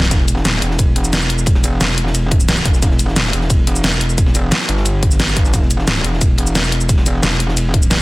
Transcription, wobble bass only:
0.11 0.61 E1 loud
0.62 0.95 E1 loud
0.96 1.79 E1 medium
1.81 2.64 E1 loud
2.65 2.81 E1 loud
2.82 3.32 E1 loud
3.33 3.66 E1 loud
3.67 4.51 E1 medium
4.69 5.52 G1 loud
5.54 6.03 E1 loud
6.04 6.37 E1 loud
6.38 7.22 E1 loud
7.23 8.01 E1 loud

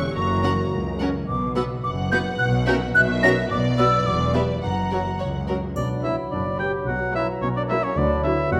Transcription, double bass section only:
0.15 0.63 F#1 medium
0.71 1.19 C#2 medium
1.28 1.75 B1 medium
1.84 2.31 F#1 medium
2.40 2.86 B1 medium
2.95 3.42 B1 medium
3.50 3.97 B1 medium
4.06 4.53 E1 medium
4.63 5.10 F#1 medium
5.20 5.67 C#2 medium
5.76 6.20 B1 medium
6.32 6.76 F#1 medium
6.88 7.31 B1 medium
7.42 7.85 B1 medium
7.97 8.41 D2 medium
8.52 8.59 E1 medium

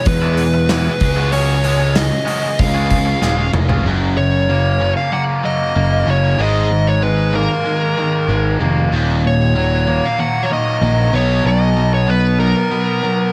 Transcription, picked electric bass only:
0.06 0.87 E2 medium
1.01 2.09 C#2 loud
2.60 3.13 C#2 medium
3.21 3.50 D#1 medium
3.52 3.81 F1 medium
3.84 4.93 F#1 medium
5.76 6.03 F#1 medium
6.07 6.34 F#1 medium
6.38 7.47 G#1 medium
8.28 8.55 G#1 medium
8.60 8.87 F1 medium
8.91 10.00 D#1 medium
10.81 11.08 A#1 medium
11.12 11.40 B1 medium
11.45 12.53 B1 medium

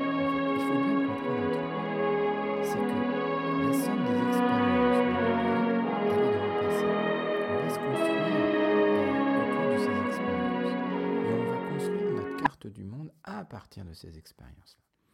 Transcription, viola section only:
0.00 3.77 G#4 medium
0.00 3.76 C#5 medium
3.79 5.82 F#4 medium
3.79 5.81 C#5 medium
5.85 10.09 G#4 medium
5.85 7.90 D#5 medium
7.93 10.80 C#5 medium
10.14 10.80 F#4 medium
10.90 11.27 G#4 medium
11.30 11.69 A#4 medium
11.70 12.08 G#4 medium
12.08 12.46 F#4 medium

